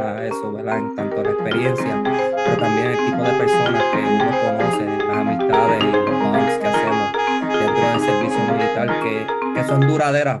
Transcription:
0.18 marimba G4
0.31 marimba C#4, grand piano A#4
0.58 grand piano G4
0.71 marimba C4, grand piano A#4
0.98 cello D#3, marimba G4, grand piano D#5
1.11 grand piano G4, marimba A#4
1.25 marimba G#4, grand piano G#4, soprano saxophone G#4
1.39 cello F3
1.51 cello C3, marimba F4, grand piano G4, soprano saxophone G#4
1.65 marimba G#4, grand piano C5
1.78 cello D#3, marimba C4, soprano saxophone G#4
1.92 cello G#3, grand piano G#4
2.05 cello C3, marimba G#4, soprano saxophone G#4, grand piano G5
2.19 marimba C5
2.32 grand piano F5
2.37 soprano saxophone G#4
2.46 cello F3, marimba G4, grand piano G#4
2.59 marimba D#4, soprano saxophone G#4
2.72 grand piano G4
2.85 grand piano G#4, marimba G#4
2.92 soprano saxophone G#4
2.99 marimba C4
3.12 cello F3, grand piano F5
3.20 soprano saxophone G#4
3.25 grand piano G4, marimba G4
3.39 grand piano G#4, marimba G#4
3.47 soprano saxophone G#4
3.52 cello F3
3.65 cello C3, marimba F4, grand piano G4
3.74 soprano saxophone G#4
3.80 marimba G#4, grand piano C5
3.93 cello D#3, marimba C4
4.01 soprano saxophone G#4
4.06 cello G#3, grand piano G#4
4.19 cello C3, marimba G#4, grand piano G5
4.29 soprano saxophone G#4, marimba C5
4.46 grand piano F5
4.57 cello F3, marimba G4, soprano saxophone G#4, grand piano G#4
4.73 marimba D#4
4.85 grand piano G4, soprano saxophone G#4
4.99 grand piano G#4, marimba G#4
5.12 marimba C4, soprano saxophone G#4
5.26 cello F3, grand piano F5
5.39 grand piano G4, marimba G4
5.53 soprano saxophone G#4, marimba G#4, grand piano A#4
5.67 cello D#3
5.80 cello C3, marimba D#4, grand piano G#4, soprano saxophone G#4
5.93 marimba G#4, grand piano C5
6.06 cello C#3, marimba C4, soprano saxophone G#4
6.20 cello G#3, grand piano A#4
6.33 cello C3, marimba G#4, soprano saxophone G#4, grand piano F5
6.47 marimba A#4
6.60 cello G#3, soprano saxophone G#4, grand piano D#5
6.74 cello D#3, marimba F4, grand piano A#4
6.87 marimba C#4, soprano saxophone G#4
7.00 grand piano G#4
7.14 marimba G#4, soprano saxophone G#4, grand piano A#4
7.27 marimba C4
7.41 cello D#3, grand piano D#5
7.47 soprano saxophone G#4
7.54 marimba F4, grand piano G#4
7.67 marimba G#4, grand piano A#4
7.73 soprano saxophone G#4
7.81 cello D#3
7.94 cello C3, marimba D#4, grand piano G#4
8.01 soprano saxophone G#4
8.08 marimba G#4, grand piano C5
8.21 cello C#3, marimba C4
8.29 soprano saxophone G#4
8.34 cello G#3, grand piano A#4
8.48 cello C3, marimba G#4, grand piano F5
8.56 soprano saxophone G#4
8.61 marimba A#4
8.75 cello G#3, grand piano D#5
8.85 cello D#3, marimba F4, soprano saxophone G#4, grand piano A#4
9.02 marimba C#4
9.13 soprano saxophone G#4, grand piano G#4
9.28 marimba G#4, grand piano A#4
9.40 marimba C4, soprano saxophone G#4
9.55 cello D#3, grand piano D#5
9.69 marimba F4, grand piano G#4
9.82 marimba G#4, soprano saxophone G#4, grand piano G#4
9.95 cello F3

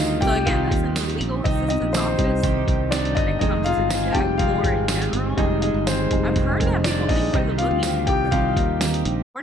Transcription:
Already playing: fingered electric bass D2, steel-string acoustic guitar D#3 C4, grand piano G3 C4 D#4 F4 D#5 F5
0.00 steel-string acoustic guitar D#4 G4
0.21 fingered electric bass C2, steel-string acoustic guitar C4 D#4 G4, grand piano G4 G5, kick, closed hi-hat
0.46 steel-string acoustic guitar C3 D#3 C4 D#4 G4, grand piano F4 F5, kick, closed hi-hat
0.71 fingered electric bass D#2, kick, closed hi-hat
0.96 steel-string acoustic guitar D#3 C4 D#4 G4, snare, closed hi-hat, tambourine
1.09 closed hi-hat
1.21 fingered electric bass A#1, closed hi-hat
1.44 fingered electric bass C2, steel-string acoustic guitar C3 D#3 C4 D#4 G4, grand piano D#4 D#5, kick, closed hi-hat
1.68 steel-string acoustic guitar C4 D#4 G4, grand piano D#4 D#5, closed hi-hat
1.82 fingered electric bass A#1
1.93 steel-string acoustic guitar D#3 C4 D#4 G4, grand piano C4 C5, snare, closed hi-hat, tambourine
2.18 fingered electric bass C2, grand piano G3 C4 D#4, steel-string acoustic guitar C4 D#4 G4, kick, closed hi-hat
2.42 steel-string acoustic guitar C3 D#3 C4 D#4 G4, kick, closed hi-hat
2.68 fingered electric bass C2, kick, closed hi-hat
2.91 steel-string acoustic guitar D#3 C4 D#4 G4, grand piano D4 D5, snare, closed hi-hat, tambourine
3.05 closed hi-hat
3.15 fingered electric bass G1, grand piano D#4 D#5, kick, closed hi-hat
3.39 fingered electric bass F1, steel-string acoustic guitar F2 C3 D#3 G#3 C4 G#4, grand piano D#4 D#5, kick, closed hi-hat
3.64 steel-string acoustic guitar D#3 G#3 C4 G#4, grand piano F4 F5, closed hi-hat
3.78 fingered electric bass G1
3.90 steel-string acoustic guitar D#3 G#3 C4 G#4, snare, closed hi-hat, tambourine
4.13 fingered electric bass F1, steel-string acoustic guitar D#3 G#3 C4 G#4, grand piano G3 G#3 D#4 G4 G5, kick, closed hi-hat
4.38 steel-string acoustic guitar F2 C3 D#3 G#3 C4 G#4, grand piano F4 F5, kick, closed hi-hat
4.64 fingered electric bass G#1, kick, closed hi-hat
4.88 steel-string acoustic guitar D#3 G#3 C4 G#4, snare, closed hi-hat, tambourine
5.02 closed hi-hat
5.12 fingered electric bass G1, steel-string acoustic guitar D#3 G#3 C4 G#4, closed hi-hat
5.37 fingered electric bass F1, steel-string acoustic guitar F2 C3 D#3 G#3 C4 G#4, grand piano G3 G#3 D#4 D#5, kick, closed hi-hat
5.62 steel-string acoustic guitar D#3 G#3 C4 G#4, grand piano D#4 D#5, closed hi-hat
5.74 fingered electric bass G1
5.86 steel-string acoustic guitar D#3 G#3 C4 G#4, grand piano C4 C5, snare, closed hi-hat, tambourine
6.11 fingered electric bass F1, steel-string acoustic guitar D#3 G#3 C4 G#4, grand piano G3 G#3 D#4, kick, closed hi-hat
6.36 steel-string acoustic guitar F2 C3 D#3 G#3 C4 G#4, kick, closed hi-hat
6.60 fingered electric bass F1, kick, closed hi-hat
6.84 steel-string acoustic guitar D#3 G#3 C4 G#4, grand piano D4 D5, snare, closed hi-hat, tambourine
7.08 fingered electric bass A#1, steel-string acoustic guitar D#3 G#3 C4 G#4, grand piano D#4 D#5, kick, snare, open hi-hat
7.33 fingered electric bass C2, steel-string acoustic guitar C3 D#3 C4 D#4 G4, grand piano G3 C4 D#4 D#5, kick, closed hi-hat
7.58 steel-string acoustic guitar C4 D#4 G4, grand piano F4 F5, closed hi-hat
7.71 fingered electric bass D2
7.83 steel-string acoustic guitar D#3 C4 D#4 G4, snare, closed hi-hat, tambourine
8.07 fingered electric bass C2, grand piano G4 G5, kick, closed hi-hat
8.31 steel-string acoustic guitar C3 D#3 C4 D#4 G4, grand piano G3 C4 D#4 F4 F5, kick, closed hi-hat
8.57 fingered electric bass D#2, kick, closed hi-hat
8.81 steel-string acoustic guitar D#3 C4 D#4 G4, snare, closed hi-hat, tambourine
8.94 closed hi-hat
9.05 fingered electric bass A#1, closed hi-hat

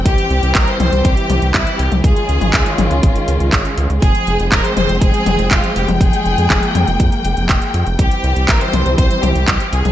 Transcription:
Already playing: string section C4 G5
0.05 analog synth bass C2, string section E3 G3, violin section G4, kick, closed hi-hat
0.18 closed hi-hat
0.30 analog synth bass C2, closed hi-hat
0.43 analog synth bass C2, closed hi-hat
0.55 analog synth bass A#1, violin section A#4, kick, clap, closed hi-hat
0.68 violin section C5, closed hi-hat
0.80 analog synth bass C2, violin section C5, closed hi-hat, high tom
0.92 analog synth bass C2, closed hi-hat
1.05 analog synth bass C2, violin section G4, kick, closed hi-hat
1.17 closed hi-hat
1.30 analog synth bass C2, closed hi-hat, high tom
1.42 analog synth bass C2, closed hi-hat
1.54 analog synth bass C2, violin section E4, kick, clap, closed hi-hat
1.67 closed hi-hat
1.79 analog synth bass C2, violin section G4, closed hi-hat
1.92 analog synth bass C2, closed hi-hat, high tom
2.04 analog synth bass C#2, string section D#3 G#3 C#4 F4, violin section G#4, kick, closed hi-hat
2.16 closed hi-hat
2.29 analog synth bass C#2, closed hi-hat
2.41 analog synth bass G#1, closed hi-hat, high tom
2.54 analog synth bass C#2, kick, clap, closed hi-hat
2.66 closed hi-hat
2.78 analog synth bass G#1, closed hi-hat, high tom
2.91 analog synth bass C#2, closed hi-hat
3.03 analog synth bass G#1, kick, closed hi-hat
3.16 closed hi-hat
3.28 analog synth bass C#2, closed hi-hat
3.40 analog synth bass C#2, closed hi-hat
3.53 analog synth bass G#1, kick, clap, closed hi-hat
3.65 closed hi-hat
3.78 analog synth bass C#2, closed hi-hat
3.90 analog synth bass C#2, closed hi-hat
4.02 analog synth bass F1, string section F3 C4 G5, violin section G#4, kick, closed hi-hat
4.15 closed hi-hat
4.27 analog synth bass F1, closed hi-hat
4.40 analog synth bass F1, closed hi-hat
4.52 analog synth bass D#1, violin section A#4, kick, clap, closed hi-hat
4.64 violin section C5, closed hi-hat
4.76 analog synth bass F1, violin section C5, closed hi-hat, high tom
4.89 analog synth bass F1, closed hi-hat
5.01 analog synth bass F1, violin section G#4, kick, closed hi-hat
5.14 closed hi-hat
5.26 analog synth bass F1, closed hi-hat, high tom
5.39 analog synth bass F1, closed hi-hat
5.51 analog synth bass F1, violin section F4, kick, clap, closed hi-hat
5.64 closed hi-hat
5.76 analog synth bass F1, violin section G4, closed hi-hat
5.88 analog synth bass F1, closed hi-hat, high tom
6.00 analog synth bass F1, string section A#3, violin section G#4, kick, closed hi-hat
6.13 closed hi-hat
6.25 analog synth bass F1, closed hi-hat
6.38 analog synth bass F2, closed hi-hat
6.50 analog synth bass F1, kick, clap, closed hi-hat
6.63 closed hi-hat
6.75 analog synth bass F2, closed hi-hat, high tom
6.87 analog synth bass F1, closed hi-hat
7.00 analog synth bass F2, kick, closed hi-hat
7.12 closed hi-hat
7.25 analog synth bass F1, closed hi-hat
7.37 analog synth bass F1, closed hi-hat
7.49 analog synth bass F1, kick, clap, closed hi-hat
7.62 closed hi-hat
7.74 analog synth bass F2, closed hi-hat
7.86 analog synth bass F1, closed hi-hat
7.99 analog synth bass C2, string section E3 G3 C4, violin section G4, kick, closed hi-hat
8.11 closed hi-hat
8.24 analog synth bass C2, closed hi-hat
8.36 analog synth bass C2, closed hi-hat
8.49 analog synth bass A#1, violin section A#4, kick, clap, closed hi-hat
8.61 violin section C5, closed hi-hat
8.73 analog synth bass C2, closed hi-hat, high tom
8.86 analog synth bass C2, closed hi-hat
8.98 analog synth bass C2, violin section C5, kick, closed hi-hat
9.11 closed hi-hat
9.23 analog synth bass C2, violin section G4, closed hi-hat, high tom
9.35 analog synth bass C2, closed hi-hat
9.48 analog synth bass C2, kick, clap, closed hi-hat
9.60 closed hi-hat
9.73 analog synth bass C2, violin section G#4, closed hi-hat
9.85 analog synth bass C2, closed hi-hat, high tom

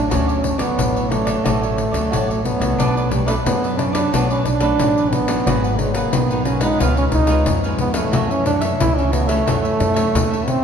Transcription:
0.10 upright bass D2, nylon-string guitar D3 F#3 A3 C#4, trombone C#4, cavaquinho F#4 A4 C#5 D5, pandeiro
0.27 cavaquinho A4 C#5 D5, pandeiro
0.42 muted cavaquinho stroke, pandeiro
0.58 upright bass D2, nylon-string guitar F#3 A3, trombone B3, cavaquinho A4 C#5 D5, pandeiro
0.77 upright bass A1, nylon-string guitar A2, pandeiro
0.95 cavaquinho A4 C#5 D5, pandeiro
1.10 nylon-string guitar F#3 A3 C#4, trombone A3, cavaquinho F#4 A4 C#5 D5, pandeiro
1.25 cavaquinho A4 C#5 D5, pandeiro
1.44 upright bass A1, nylon-string guitar D3 F#3 A3 C#4, cavaquinho F#4 A4 C#5 D5, pandeiro
1.62 cavaquinho A4 C#5 D5, pandeiro
1.76 muted cavaquinho stroke, pandeiro
1.91 upright bass D2, nylon-string guitar F#3 A3 C#4, cavaquinho A4 C#5 D5, pandeiro
2.11 upright bass A1, nylon-string guitar A2, cavaquinho F#4 A4 C#5 D5, pandeiro
2.28 cavaquinho A4 C#5 D5, pandeiro
2.44 nylon-string guitar F#3 A3 C#4, trombone B3, pandeiro
2.59 upright bass C2, cavaquinho A4 C#5 D5, pandeiro
2.78 upright bass B1, nylon-string guitar B2 F#3 A3 D4, cavaquinho D4 A4 B4 D5, pandeiro
2.96 cavaquinho A4 B4 D5, pandeiro
3.11 nylon-string guitar F#3 A3 D4, trombone G3, muted cavaquinho stroke, pandeiro
3.26 trombone A3, cavaquinho A4 B4 D5, pandeiro
3.46 upright bass F#2, nylon-string guitar F#2 F#3 A3 D4, trombone B3, pandeiro
3.63 cavaquinho A4 B4 D5, pandeiro
3.77 trombone C#4, cavaquinho D4 A4 B4 D5, pandeiro
3.93 trombone D4, cavaquinho A4 B4 D5, pandeiro
4.12 upright bass B1, nylon-string guitar B2 F#3 A3 D4, trombone B3, cavaquinho D4 A4 B4 D5, pandeiro
4.30 trombone C#4, cavaquinho A4 B4 D5, pandeiro
4.45 upright bass B1, trombone D4, muted cavaquinho stroke, pandeiro
4.60 nylon-string guitar F#3 A3 D4, cavaquinho A4 B4 D5, pandeiro
4.79 upright bass A1, nylon-string guitar F#2, pandeiro
4.97 cavaquinho A4 B4 D5, pandeiro
5.12 trombone B3, pandeiro
5.28 nylon-string guitar F#3 B3 D#4, cavaquinho A4 B4 D5, pandeiro
5.46 upright bass G#1, nylon-string guitar G#2, cavaquinho F#4 G#4 B4 F#5, pandeiro
5.64 cavaquinho G#4 B4 F#5, pandeiro
5.78 nylon-string guitar F#3 B3 D#4, trombone G#3, muted cavaquinho stroke, pandeiro
5.94 trombone A#3, cavaquinho G#4 B4 F#5, pandeiro
6.13 upright bass B1, nylon-string guitar D#3, trombone B3, pandeiro
6.30 nylon-string guitar F#3 B3 D#4, cavaquinho G#4 B4 F#5, pandeiro
6.45 trombone C#4, cavaquinho F#4 G#4 B4 F#5, pandeiro
6.60 nylon-string guitar G#3 B3 F4, trombone D#4, cavaquinho G#4 B4 F#5, pandeiro
6.79 upright bass C#2, nylon-string guitar C#3, trombone B3, cavaquinho F4 B4 C#5 F5, pandeiro
6.97 trombone C#4, cavaquinho B4 C#5 F5, pandeiro
7.12 upright bass C#2, trombone D#4, muted cavaquinho stroke, pandeiro
7.27 nylon-string guitar G#3 B3 F4, cavaquinho B4 C#5 F5, pandeiro
7.46 upright bass F2, nylon-string guitar G#2, pandeiro
7.64 nylon-string guitar G#3 B3 F4, cavaquinho B4 C#5 F5, pandeiro
7.79 trombone B3, pandeiro
7.94 nylon-string guitar E3 A3 C#4, trombone A3, cavaquinho B4 C#5 F5, pandeiro
8.12 upright bass F#2, nylon-string guitar F#2, cavaquinho F#4 A4 C#5 E5, pandeiro
8.30 trombone C#4, cavaquinho A4 C#5 E5, pandeiro
8.45 nylon-string guitar E3 A3 C#4, trombone D4, muted cavaquinho stroke, pandeiro
8.61 cavaquinho A4 C#5 E5, pandeiro
8.80 upright bass C#2, nylon-string guitar C#3 E3 A3 C#4, trombone E4, pandeiro
8.97 trombone C#4, cavaquinho A4 C#5 E5, pandeiro
9.12 trombone B3, cavaquinho F#4 A4 C#5 E5, pandeiro
9.28 nylon-string guitar E3 A3 C#4, trombone A3, cavaquinho A4 C#5 E5, pandeiro
9.46 upright bass F#2, nylon-string guitar F#2 E3 A3 C#4, cavaquinho F#4 A4 C#5 E5, pandeiro
9.64 cavaquinho A4 C#5 E5, pandeiro
9.79 upright bass F#2, muted cavaquinho stroke, pandeiro
9.94 nylon-string guitar A3 C#4, cavaquinho A4 C#5 E5, pandeiro
10.14 upright bass D#2, nylon-string guitar C#3, pandeiro
10.31 cavaquinho A4 C#5 E5, pandeiro
10.47 trombone C4, pandeiro

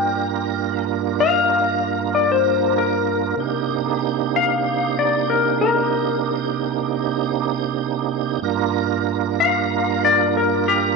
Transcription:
Already playing: tonewheel organ G2 A#3 D4 F4 A#4, electric slide guitar G5
1.20 electric slide guitar F5
2.15 electric slide guitar D5
2.32 electric slide guitar C5
2.78 electric slide guitar A#4
3.37 tonewheel organ C3 A#3 D4 D#4 G4
4.36 electric slide guitar F5
4.99 electric slide guitar D5
5.30 electric slide guitar A#4
5.61 electric slide guitar A#4
8.42 tonewheel organ G2 A#3 D4 F4 A#4
9.40 electric slide guitar F5
10.05 electric slide guitar D5
10.37 electric slide guitar A#4
10.68 electric slide guitar G4

